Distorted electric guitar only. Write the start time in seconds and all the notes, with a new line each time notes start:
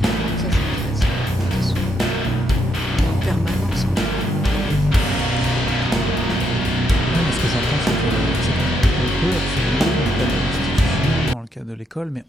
0.03 A2 E3 A3
0.28 A2 E3
0.52 C#2 G#2 C#3
0.77 C#2 G#2
1.01 B1 F#2 B2
1.26 B1 F#2
1.51 B1 F#2
1.76 B1 F#2
2.00 B1 F#2 B2
2.24 B1 F#2
2.50 B1 F#2
2.74 B1 F#2 B2
2.98 B1 F#2
3.21 B1 F#2
3.47 B1 F#2
3.72 B1 F#2
3.96 G2 D3 G3
4.20 G2 D3
4.44 G2 D3 G3
4.69 G2 D3
4.92 B1 F#2 B2
5.66 B1 F#2 B2
6.87 B1 F#2 B2
7.61 B1 F#2 B2
8.82 F#2 C#3 F#3
9.55 F#2 C#3 F#3
10.77 E2 B2 E3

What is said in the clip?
Donc ça c'est intéressant. De toute façon, le, on est en permanence emmêlé dans des liens. Mm-hmm. Oui, mais ce que j'entends, c'est que c'est qu'on on, peut être lié dans le cadre de l'institution, dans le cadre de l'école, mais